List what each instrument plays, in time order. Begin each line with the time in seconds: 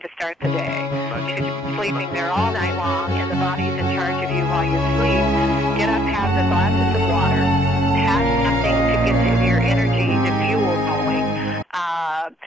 0.42 harp C#3, cello section C#3, viola section C#4, violin section E4 G#4
0.58 harp C#4
0.67 cello section C#3, viola section C#4, violin section E4 G#4
0.74 harp G#4
0.90 cello section C#3, viola section C#4, violin section E4 G#4, harp E5
1.07 harp G#4
1.15 cello section C#3, viola section C#4, violin section E4 G#4
1.23 harp E4
1.39 cello section C#3, harp G#3, viola section C#4, violin section E4 G#4
1.56 harp C#4
1.63 cello section C#3, viola section C#4, violin section E4 G#4
1.72 harp G#4
1.87 cello section C#3, viola section C#4, violin section E4 G#4, harp E5
2.03 harp G#4
2.12 cello section C#3, viola section C#4, violin section E4 G#4
2.20 harp E4
2.35 harp F#2, cello section F#2, viola section C#4, violin section F#4 A4
2.52 harp C#4
2.59 cello section F#2, viola section C#4, violin section F#4 A4
2.68 harp A4
2.83 cello section F#2, viola section C#4, violin section F#4 A4, harp F#5
3.00 harp A4
3.07 cello section F#2, viola section C#4, violin section F#4 A4
3.16 harp F#4
3.31 cello section F#2, harp C#3, viola section C#4, violin section F#4 A4
3.49 harp C#4
3.56 cello section F#2, viola section C#4, violin section F#4 A4
3.64 harp A4
3.80 cello section F#2, viola section C#4, trumpet section F#4, violin section F#4 A4, harp F#5
3.97 harp A4
4.03 cello section F#2, viola section C#4, violin section F#4 A4
4.12 harp F#4
4.29 cello section C#2, double bass section C#2, harp C#3, french horn section G#3 E4, viola section C#4, clarinet E4, violin section E4 E5, trumpet section G#4, flute G#5
4.45 harp E4
4.61 harp G#3
4.77 harp C#4, trumpet section C#5
4.93 harp G#4
5.25 harp G#3, trumpet section G#4
5.41 harp E4
5.58 harp G#3
5.73 harp C#4, trumpet section A4
5.90 harp G#4
5.97 trumpet section G#4
6.05 harp E4
6.21 double bass section F#1, harp F#2, cello section F#2, viola section A3, french horn section A3 C#4, clarinet C#4, violin section C#4 F#5, trumpet section F#4, flute A5
6.38 harp F#4
6.53 harp C#3
6.70 harp C#4, trumpet section F#4
6.86 harp A4
6.94 trumpet section A4
7.02 harp F#4
7.07 trumpet section G#4
7.18 harp C#3, trumpet section F#4
7.35 harp F#4
7.43 trumpet section A4
7.50 harp C#3
7.66 harp C#4, trumpet section A4
7.82 harp A4
7.98 harp F#4
8.14 double bass section A#1, harp A#2, cello section A#2, french horn section F3, viola section A#3, violin section C#4 F5, trumpet section A#4, flute F5
8.31 harp F4
8.47 harp F3
8.63 harp C#4, trumpet section D#5
8.79 harp A#4
8.94 harp F4
9.10 harp F3, viola section A#3, violin section C#4 F5, trumpet section C#5
9.27 harp F4
9.43 harp F3
9.58 viola section A#3, harp C#4, violin section C#4 F5, trumpet section A#4
9.75 harp A#4
9.83 trumpet section G#4
9.91 harp F4, trumpet section G4
10.06 double bass section G#1, harp G#2, cello section G#2, french horn section D#3 C4, viola section C4, clarinet C4, violin section D#4 G#5, trumpet section G4, flute D#5
10.23 harp G#4
10.40 harp D#3
10.55 viola section C4, harp D#4, violin section D#4 G#5, trumpet section G#4
10.73 harp C5
10.89 harp G#4
11.05 harp D#3
11.21 harp G#4
11.37 harp D#3
11.54 harp D#4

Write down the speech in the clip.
to start the day Much- because you're sleeping there all night long and the body's in charge of you while you sleep. Get up, have the glasses of water, have something to get the, your energy, the fuel going. Uh,